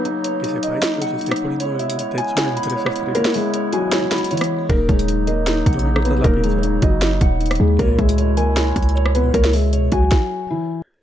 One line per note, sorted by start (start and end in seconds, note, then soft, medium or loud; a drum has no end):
0.00 1.57 C#3 medium
0.00 1.57 F#3 medium
0.00 1.57 A#3 medium
0.00 1.57 D#4 medium
0.00 0.44 F#5 medium
0.05 0.43 D#4 medium
0.05 closed hi-hat medium
0.24 1.21 C#5 medium
0.24 closed hi-hat medium
0.44 0.81 D#4 medium
0.44 closed hi-hat medium
0.63 1.60 D#5 medium
0.63 closed hi-hat medium
0.82 1.20 D#4 medium
0.82 snare loud
0.82 closed hi-hat medium
1.02 1.60 F#5 medium
1.02 closed hi-hat medium
1.21 1.60 D#4 medium
1.21 closed hi-hat soft
1.26 closed hi-hat soft
1.31 cross-stick loud
1.31 closed hi-hat medium
1.36 closed hi-hat medium
1.60 4.66 C#3 medium
1.60 4.66 G#3 medium
1.60 4.66 B3 medium
1.60 4.66 E4 medium
1.60 1.97 C#5 loud
1.60 closed hi-hat medium
1.79 2.76 E5 medium
1.79 closed hi-hat soft
1.90 closed hi-hat medium
1.98 2.36 C#5 medium
1.98 closed hi-hat medium
2.18 2.56 G#5 loud
2.18 closed hi-hat medium
2.37 2.75 C#5 medium
2.37 snare loud
2.37 closed hi-hat medium
2.57 3.54 B5 medium
2.57 closed hi-hat medium
2.63 closed hi-hat medium
2.70 closed hi-hat medium
2.76 3.14 C#5 medium
2.86 cross-stick loud
2.96 closed hi-hat medium
3.15 3.33 A#3 medium
3.15 3.32 A#4 loud
3.15 3.53 C#5 medium
3.15 closed hi-hat medium
3.25 snare loud
3.34 3.71 G#3 medium
3.34 3.71 G#4 medium
3.34 4.31 E5 medium
3.34 open hi-hat medium
3.54 3.91 C#5 medium
3.54 closed hi-hat medium
3.73 4.28 F#3 medium
3.73 4.27 F#4 medium
3.73 4.11 G#5 medium
3.73 closed hi-hat medium
3.92 4.29 C#5 medium
3.92 snare loud
3.92 closed hi-hat medium
4.12 4.70 B5 medium
4.12 snare loud
4.12 closed hi-hat medium
4.18 closed hi-hat medium
4.24 closed hi-hat medium
4.31 4.68 E3 medium
4.31 4.67 E4 medium
4.31 4.69 C#5 medium
4.31 closed hi-hat medium
4.37 closed hi-hat medium
4.41 cross-stick loud
4.41 closed hi-hat medium
4.44 closed hi-hat medium
4.69 4.88 D#1 loud
4.69 10.07 C#3 medium
4.69 7.62 F#3 medium
4.69 7.62 A#3 medium
4.69 4.87 A#3 medium
4.69 7.62 D#4 medium
4.69 5.07 D#4 medium
4.69 4.87 A#4 loud
4.69 kick loud
4.69 closed hi-hat medium
4.89 5.63 D#1 loud
4.89 5.26 G#3 medium
4.89 5.25 G#4 medium
4.89 5.86 C#5 medium
4.89 kick loud
4.89 closed hi-hat soft
4.99 closed hi-hat medium
5.08 5.46 D#4 medium
5.08 closed hi-hat medium
5.27 6.01 A#3 medium
5.27 6.01 A#4 medium
5.27 6.24 D#5 medium
5.27 closed hi-hat medium
5.47 5.84 D#4 medium
5.47 snare loud
5.47 closed hi-hat medium
5.66 6.22 A#1 loud
5.66 6.63 F#5 medium
5.66 kick loud
5.66 closed hi-hat medium
5.73 closed hi-hat medium
5.79 closed hi-hat medium
5.86 6.23 D#4 medium
5.96 cross-stick loud
6.05 6.23 B3 medium
6.05 6.22 B4 medium
6.05 closed hi-hat medium
6.24 6.80 D#1 loud
6.24 6.42 A#3 medium
6.24 6.62 D#4 medium
6.24 6.42 A#4 loud
6.24 kick loud
6.24 closed hi-hat medium
6.43 6.81 G#3 medium
6.43 6.80 G#4 medium
6.43 7.40 C#5 medium
6.43 closed hi-hat medium
6.63 7.00 D#4 medium
6.63 closed hi-hat medium
6.82 7.20 F#1 loud
6.82 7.56 F#3 medium
6.82 7.56 F#4 medium
6.82 7.80 D#5 loud
6.82 kick medium
6.82 closed hi-hat medium
7.02 7.39 D#4 medium
7.02 snare loud
7.02 closed hi-hat medium
7.21 7.58 D#1 loud
7.21 7.79 F#5 medium
7.21 kick loud
7.21 closed hi-hat medium
7.40 7.79 D#4 medium
7.40 closed hi-hat soft
7.46 closed hi-hat soft
7.51 cross-stick loud
7.51 closed hi-hat medium
7.55 closed hi-hat medium
7.60 7.78 D#2 loud
7.60 7.78 G#3 medium
7.60 7.77 G#4 medium
7.79 7.98 C#2 loud
7.79 10.09 B2 medium
7.79 10.09 G#3 medium
7.79 7.97 A#3 medium
7.79 10.09 E4 medium
7.79 7.96 A#4 loud
7.79 8.17 C#5 loud
7.79 kick loud
7.79 closed hi-hat medium
7.99 8.73 C#2 loud
7.99 8.35 G#3 medium
7.99 8.35 G#4 medium
7.99 8.96 E5 medium
7.99 kick loud
7.99 closed hi-hat soft
8.09 closed hi-hat medium
8.18 8.56 C#5 medium
8.18 closed hi-hat medium
8.37 9.11 A#3 medium
8.37 9.11 A#4 medium
8.37 9.34 G#5 loud
8.37 closed hi-hat medium
8.57 8.94 C#5 medium
8.57 snare loud
8.57 closed hi-hat medium
8.76 9.32 C#2 loud
8.76 kick loud
8.76 closed hi-hat medium
8.82 closed hi-hat medium
8.89 closed hi-hat medium
8.95 9.33 C#5 medium
9.06 cross-stick loud
9.15 9.33 B3 medium
9.15 9.32 B4 medium
9.15 closed hi-hat medium
9.34 9.90 C#2 loud
9.34 9.52 A#3 medium
9.34 9.51 A#4 loud
9.34 9.72 C#5 medium
9.34 kick loud
9.34 closed hi-hat medium
9.44 snare loud
9.53 9.90 G#3 medium
9.53 9.90 G#4 medium
9.53 10.50 E5 medium
9.53 open hi-hat medium
9.73 10.70 C#5 medium
9.73 closed hi-hat medium
9.92 10.11 C#2 loud
9.92 10.47 F#3 medium
9.92 10.47 F#4 medium
9.92 10.82 G#5 medium
9.92 kick medium
9.92 closed hi-hat medium
10.11 kick loud
10.11 snare loud
10.50 10.82 E3 medium
10.50 10.82 E4 medium